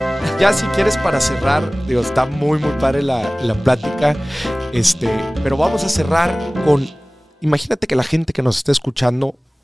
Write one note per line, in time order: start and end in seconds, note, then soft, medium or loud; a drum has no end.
0.00 0.15 C2 loud
0.00 0.18 C3 medium
0.00 0.19 C5 medium
0.00 0.18 E5 loud
0.19 0.34 G2 medium
0.19 0.46 G2 medium
0.19 0.42 E4 medium
0.19 0.43 G4 medium
0.19 0.36 G4 medium
0.19 0.43 B4 medium
0.19 0.36 D5 medium
0.19 cowbell medium
0.19 high conga medium
0.19 short guiro medium
0.35 1.38 C3 medium
0.35 1.39 C5 medium
0.35 1.38 E5 loud
0.35 short guiro medium
0.51 1.00 C2 loud
0.51 cowbell loud
0.51 high conga soft
0.51 low conga medium
0.51 high timbale medium
0.51 long guiro medium
0.82 1.03 E4 medium
0.82 1.03 G4 medium
0.82 1.03 C5 loud
0.82 cowbell medium
0.82 high conga medium
0.82 high timbale medium
0.82 short guiro medium
0.97 short guiro medium
1.13 1.37 C2 loud
1.13 cowbell medium
1.13 high conga medium
1.13 long guiro medium
1.28 low conga medium
1.42 1.67 G2 medium
1.42 1.63 E4 medium
1.42 1.63 G4 medium
1.42 1.64 C5 loud
1.42 cowbell medium
1.42 low conga medium
1.42 low timbale medium
1.42 short guiro medium
1.57 low conga medium
1.57 low timbale medium
1.57 short guiro medium
1.72 2.21 C2 medium
1.72 cowbell loud
1.72 high conga soft
1.72 low conga medium
1.72 long guiro medium
1.88 high conga medium
2.02 2.24 E4 medium
2.02 2.24 G4 medium
2.02 2.24 C5 medium
2.02 cowbell medium
2.02 high conga medium
2.02 short guiro medium
2.18 short guiro medium
2.31 2.56 E2 loud
2.31 cowbell medium
2.31 high conga soft
2.31 low conga medium
2.31 long guiro medium
2.62 2.87 C2 medium
2.62 2.84 E4 medium
2.62 2.84 G4 medium
2.62 2.84 C5 medium
2.62 cowbell medium
2.62 high conga medium
2.62 low conga medium
2.62 low timbale medium
2.62 short guiro medium
2.78 high conga medium
2.78 short guiro medium
2.92 3.41 F2 medium
2.92 cowbell loud
2.92 high conga soft
2.92 long guiro medium
3.22 3.44 F4 medium
3.22 3.44 A4 medium
3.22 3.45 C5 loud
3.22 cowbell medium
3.22 high conga medium
3.22 short guiro medium
3.38 short guiro medium
3.54 3.78 A2 loud
3.54 cowbell medium
3.54 high conga soft
3.54 low conga medium
3.54 long guiro medium
3.83 4.08 F2 medium
3.83 4.05 F4 medium
3.83 4.05 A4 medium
3.83 4.05 C5 medium
3.83 cowbell medium
3.83 high conga medium
3.83 low conga medium
3.83 low timbale medium
3.83 short guiro medium
3.98 high conga medium
3.98 short guiro medium
4.13 4.63 C2 loud
4.13 cowbell loud
4.13 high conga soft
4.13 low conga medium
4.13 long guiro medium
4.43 4.66 E4 medium
4.43 4.66 G4 medium
4.43 4.66 C5 loud
4.43 cowbell medium
4.43 high conga medium
4.43 short guiro medium
4.60 short guiro medium
4.74 4.99 E2 loud
4.74 cowbell medium
4.74 high conga soft
4.74 low conga medium
4.74 long guiro medium
5.04 5.29 C2 medium
5.04 5.26 E4 medium
5.04 5.27 G4 medium
5.04 5.26 A4 loud
5.04 cowbell medium
5.04 high conga medium
5.04 low timbale medium
5.04 short guiro medium
5.19 high conga medium
5.19 short guiro medium
5.35 5.84 D2 medium
5.35 cowbell loud
5.35 high conga soft
5.35 low conga medium
5.35 high timbale medium
5.35 long guiro medium
5.49 high conga medium
5.65 5.87 F4 medium
5.65 5.87 A4 medium
5.65 5.87 D5 medium
5.65 cowbell medium
5.65 high conga medium
5.65 high timbale medium
5.65 short guiro medium
5.80 low timbale medium
5.80 short guiro medium
5.95 6.20 F2 loud
5.95 cowbell medium
5.95 high conga soft
5.95 low conga medium
5.95 low timbale medium
5.95 long guiro medium
6.25 6.49 D2 medium
6.25 6.47 F4 medium
6.25 6.47 A4 medium
6.25 6.47 B4 loud
6.25 cowbell medium
6.25 high conga medium
6.25 low conga medium
6.25 low timbale medium
6.25 short guiro medium
6.39 low timbale loud
6.39 short guiro medium
6.55 6.70 C2 medium
6.55 6.70 E4 medium
6.55 6.70 G4 medium
6.55 6.70 C5 medium
6.55 low conga loud
6.55 low timbale loud
6.55 long guiro loud